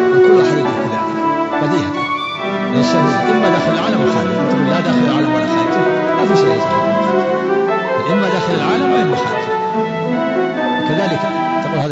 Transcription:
0.00 0.16 A#1 medium
0.00 0.16 A#2 medium
0.00 0.44 F#4 medium
0.22 0.57 B1 medium
0.22 0.57 B2 medium
0.22 0.32 B4 medium
0.22 0.32 D5 soft
0.22 0.32 F#5 soft
0.43 0.64 E4 medium
0.63 1.00 A1 medium
0.63 1.00 A2 soft
0.63 0.69 D4 medium
0.63 0.73 C#5 soft
0.63 0.73 G5 soft
0.63 0.73 A5 soft
0.76 0.80 C#4 medium
0.86 1.07 E4 soft
1.07 1.44 D2 soft
1.07 1.44 D3 soft
1.07 1.51 E4 medium
1.52 1.95 D4 soft
1.52 1.60 D5 soft
1.52 1.60 F#5 soft
1.52 1.60 A5 soft
1.73 1.81 B5 soft
1.95 2.03 D5 soft
1.95 2.04 F#5 soft
1.95 2.17 C#6 medium
2.17 2.39 D6 soft
2.39 2.78 E1 soft
2.39 2.69 G3 medium
2.39 3.60 B3 medium
2.39 2.69 G4 soft
2.39 2.79 E5 soft
2.72 2.82 B3 soft
2.72 2.82 B4 soft
2.82 3.22 F#1 soft
2.82 3.03 E4 medium
2.82 3.64 D5 soft
2.82 3.02 E5 medium
3.03 3.11 G4 medium
3.03 3.23 G5 medium
3.23 3.63 G1 soft
3.23 3.43 F#4 medium
3.23 3.44 F#5 medium
3.43 3.54 E4 medium
3.43 3.53 E5 medium
3.54 3.65 D4 medium
3.54 3.58 D5 soft
3.64 4.04 A1 medium
3.64 4.46 A3 medium
3.64 3.72 E4 medium
3.64 4.05 C5 soft
3.64 3.72 E5 medium
3.94 4.06 F#4 medium
3.94 4.05 F#5 medium
4.04 4.45 B1 soft
4.04 4.37 E4 medium
4.04 4.46 B4 soft
4.04 4.35 E5 medium
4.36 4.42 D4 medium
4.36 4.46 D5 soft
4.45 4.87 C2 soft
4.45 4.86 G3 medium
4.45 4.86 C4 medium
4.45 4.67 A4 medium
4.45 4.86 C5 medium
4.67 4.87 E5 soft
4.86 5.27 B1 medium
4.86 6.06 F#3 medium
4.86 5.07 B3 medium
4.86 5.07 B4 medium
4.86 5.25 D#5 soft
5.06 5.26 D#4 medium
5.06 5.25 D#5 medium
5.26 5.68 C2 medium
5.26 5.35 D#4 medium
5.26 5.66 D#5 soft
5.26 5.47 D#5 medium
5.47 5.67 E4 medium
5.47 5.68 E5 medium
5.67 6.07 D#2 medium
5.67 5.88 F#4 medium
5.67 6.08 B4 soft
5.67 5.88 F#5 medium
5.87 6.08 D#4 medium
5.87 6.08 D#5 medium
6.07 6.47 C2 medium
6.07 6.47 E3 soft
6.07 6.18 E4 medium
6.07 6.48 E5 soft
6.07 6.13 E5 medium
6.18 6.28 F#4 medium
6.18 6.22 F#5 medium
6.28 6.47 G4 medium
6.28 6.48 G5 medium
6.47 6.87 E2 medium
6.47 7.28 G3 medium
6.47 7.06 E4 medium
6.47 6.86 C5 soft
6.47 7.08 E5 medium
6.87 7.27 D2 medium
6.87 7.27 C5 medium
7.08 7.48 F#4 medium
7.08 7.48 F#5 medium
7.27 7.61 A1 medium
7.27 7.67 A3 soft
7.47 7.56 G4 medium
7.47 7.67 G5 medium
7.68 8.08 F#3 soft
7.68 7.88 A4 medium
7.68 7.76 E5 soft
7.68 7.88 A5 medium
7.88 7.97 C5 medium
7.88 8.09 C6 medium
8.08 8.50 E3 soft
8.08 8.29 B4 medium
8.08 8.18 E5 soft
8.08 8.16 B5 medium
8.29 8.50 A4 medium
8.29 8.37 A5 medium
8.49 8.83 A1 medium
8.49 8.90 F#3 soft
8.49 9.12 F#4 medium
8.49 9.10 F#5 medium
8.90 9.31 D#3 soft
8.90 8.99 D#5 soft
9.11 9.32 B4 medium
9.11 9.32 B5 medium
9.32 9.72 F#3 soft
9.32 9.52 A4 medium
9.32 9.40 D#5 soft
9.32 9.52 A5 medium
9.73 10.11 G1 soft
9.73 10.14 E3 soft
9.73 9.82 A3 medium
9.73 10.02 A4 medium
9.73 10.12 E5 soft
10.05 10.14 B3 soft
10.05 10.09 B4 soft
10.13 10.56 A1 soft
10.13 10.55 C4 soft
10.13 10.35 E4 medium
10.13 10.35 E5 medium
10.13 10.56 F#5 soft
10.35 10.43 F#4 medium
10.35 10.57 F#5 soft
10.55 10.99 B1 soft
10.55 10.98 B3 soft
10.55 10.60 D#4 medium
10.55 10.67 D#5 soft
10.55 10.98 A5 soft
10.67 10.72 B3 soft
10.67 10.78 B4 soft
10.77 10.98 D#4 soft
10.77 10.99 D#5 soft
10.99 11.82 E2 soft
10.99 11.82 G3 soft
10.99 11.82 E4 medium
10.99 11.82 E5 soft
10.99 11.82 G5 soft

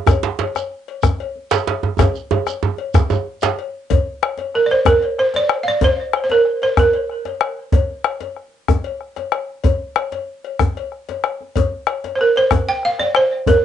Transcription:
0.07 bombo rim medium
0.07 bombo low medium
0.07 cowbell medium
0.07 djembe slap medium
0.07 djembe tone medium
0.07 djembe bass medium
0.07 shekere medium
0.23 djembe slap medium
0.39 cowbell soft
0.39 djembe slap medium
0.55 bombo rim medium
0.55 cowbell soft
0.55 djembe slap medium
0.55 shekere soft
0.88 cowbell soft
1.03 bombo rim medium
1.03 bombo low medium
1.03 djembe slap medium
1.03 djembe tone medium
1.03 djembe bass medium
1.03 shekere medium
1.20 cowbell soft
1.36 djembe slap soft
1.51 bombo rim medium
1.51 cowbell soft
1.51 djembe slap loud
1.51 djembe slap medium
1.51 shekere soft
1.67 cowbell soft
1.67 djembe slap medium
1.67 djembe slap soft
1.83 djembe tone medium
1.99 bombo rim medium
1.99 bombo low medium
1.99 cowbell medium
1.99 djembe slap medium
1.99 djembe tone medium
1.99 djembe tone loud
1.99 djembe bass medium
1.99 shekere medium
2.15 djembe slap soft
2.15 shekere soft
2.31 bombo rim soft
2.31 cowbell soft
2.31 djembe tone loud
2.47 bombo rim medium
2.47 cowbell soft
2.47 djembe slap medium
2.47 shekere soft
2.63 djembe slap soft
2.63 djembe tone medium
2.78 cowbell soft
2.78 djembe slap soft
2.94 bombo rim medium
2.94 bombo low medium
2.94 djembe slap medium
2.94 djembe tone medium
2.94 djembe bass medium
2.94 shekere medium
3.10 cowbell soft
3.10 djembe tone loud
3.10 shekere soft
3.42 bombo rim medium
3.42 cowbell soft
3.42 djembe slap medium
3.42 djembe slap loud
3.42 shekere soft
3.59 cowbell soft
3.90 bombo low loud
3.90 cowbell medium
3.90 djembe slap medium
3.90 djembe tone medium
3.90 djembe bass medium
4.06 djembe slap soft
4.23 bombo rim loud
4.23 cowbell medium
4.37 cowbell soft
4.37 djembe slap soft
4.54 4.67 A#4 medium
4.54 bombo rim soft
4.66 4.70 D5 medium
4.71 4.87 C5 medium
4.71 cowbell soft
4.85 5.19 A#4 medium
4.85 bombo rim loud
4.85 bombo low medium
4.85 djembe slap medium
4.85 djembe tone medium
4.85 djembe bass medium
5.02 cowbell soft
5.18 5.35 C5 medium
5.18 bombo rim soft
5.34 5.64 D5 loud
5.34 bombo rim soft
5.34 cowbell soft
5.34 djembe slap medium
5.49 bombo rim loud
5.49 cowbell soft
5.63 5.66 F5 medium
5.68 5.83 D5 medium
5.81 6.23 C5 medium
5.81 bombo low medium
5.81 cowbell medium
5.81 djembe slap medium
5.81 djembe tone medium
5.81 djembe bass medium
5.98 djembe slap soft
6.13 bombo rim medium
6.13 cowbell soft
6.24 6.30 C5 medium
6.29 6.63 A#4 medium
6.29 cowbell soft
6.29 djembe slap medium
6.45 bombo rim soft
6.62 6.79 C5 medium
6.62 cowbell soft
6.77 7.54 A#4 medium
6.77 bombo rim medium
6.77 bombo low medium
6.77 djembe slap medium
6.77 djembe tone medium
6.77 djembe bass medium
6.93 cowbell soft
7.10 bombo rim soft
7.25 bombo rim soft
7.25 cowbell soft
7.25 djembe slap medium
7.41 bombo rim loud
7.41 cowbell soft
7.72 bombo low loud
7.72 cowbell medium
7.72 djembe slap medium
7.72 djembe tone medium
7.72 djembe bass medium
7.89 djembe slap soft
8.04 bombo rim loud
8.04 cowbell soft
8.21 cowbell soft
8.21 djembe slap medium
8.37 bombo rim soft
8.68 bombo rim medium
8.68 bombo low medium
8.68 djembe slap medium
8.68 djembe tone medium
8.68 djembe bass medium
8.84 cowbell soft
9.01 bombo rim soft
9.16 bombo rim soft
9.16 cowbell soft
9.16 djembe slap soft
9.32 bombo rim medium
9.32 cowbell soft
9.64 bombo low medium
9.64 cowbell medium
9.64 djembe slap medium
9.64 djembe tone medium
9.64 djembe bass medium
9.96 bombo rim medium
9.96 cowbell medium
9.96 djembe slap soft
10.12 cowbell soft
10.12 djembe slap medium
10.45 cowbell soft
10.59 bombo rim medium
10.59 bombo low medium
10.59 djembe slap medium
10.59 djembe tone medium
10.59 djembe bass medium
10.77 cowbell soft
10.77 djembe slap soft
10.92 bombo rim soft
11.09 cowbell medium
11.09 djembe slap medium
11.24 bombo rim medium
11.24 cowbell soft
11.41 djembe slap soft
11.56 bombo low medium
11.56 cowbell medium
11.56 djembe slap medium
11.56 djembe tone medium
11.56 djembe bass medium
11.72 djembe slap soft
11.87 bombo rim medium
11.87 cowbell medium
12.04 cowbell soft
12.04 djembe slap medium
12.15 12.19 C5 medium
12.15 bombo rim soft
12.21 12.36 A#4 medium
12.36 12.69 C5 medium
12.36 cowbell soft
12.51 bombo rim medium
12.51 bombo low medium
12.51 djembe slap medium
12.51 djembe tone medium
12.51 djembe bass medium
12.69 12.84 G5 loud
12.83 13.00 F5 medium
12.83 bombo rim soft
12.99 13.16 D5 medium
12.99 bombo rim soft
12.99 cowbell soft
12.99 djembe slap medium
13.15 13.48 C5 medium
13.15 bombo rim loud
13.15 cowbell soft
13.46 13.64 A#4 medium
13.46 bombo low medium
13.46 cowbell medium
13.46 djembe slap medium
13.46 djembe tone medium
13.46 djembe bass medium

